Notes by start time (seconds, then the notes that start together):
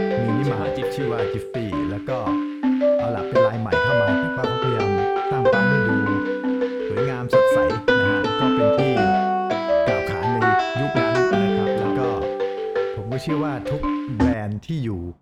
Already playing: G3 G4 A4
0.11 C5
0.28 D4
0.47 B4
0.65 C5
0.82 B4
1.00 A4
1.18 G4 B4
1.54 E5
1.72 D4
2.08 C5
2.26 D4
2.63 C4
2.81 D5
2.99 F#5
3.17 G4
3.35 C5 E5
3.54 F#5
3.72 B4 E5
3.90 D5
4.07 C4 E5
4.44 A4
4.62 G4
4.80 G4
4.98 F#5
5.16 G4
5.45 C5
5.53 G3 B4
5.71 A4
5.89 C4
6.06 D4
6.25 B4
6.44 C4
6.61 B4
6.80 A4
6.97 G4 B4
7.33 C5 E5
7.51 D4
7.70 A4
7.88 C4 B4
8.05 D4
8.24 A4
8.41 C4
8.60 D5
8.78 G4 F#5
8.96 G3 F#4
9.14 E5
9.50 E4 E5
9.68 D5
9.87 G4 C5 E5
10.23 A5
10.41 F#4 G4
10.59 E4
10.76 F#5
10.95 E4 G4
11.15 F#4
11.31 G3 G4
11.49 A4
11.67 C5
11.85 D4
12.03 B4
12.22 C5
12.40 B4
12.57 A4
12.76 G4 B4
13.12 E5
13.29 D4
13.65 C5
13.83 D4
14.20 C4, djembe bass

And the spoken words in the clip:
มินิมาร์ทชื่อว่า Jiffy ชื่อว่า Jiffy แล้วก็ เอาล่ะเป็นรายใหม่เข้ามาแต่ว่าเขาพยายามสร้างปั๊มให้ดูสวยงามสดใสนะฮะก็เป็นที่กล่าวขานในยุคนั้นนะครับ แล้วก็ผมก็เชื่อว่าทุกแบรนด์ที่อยู่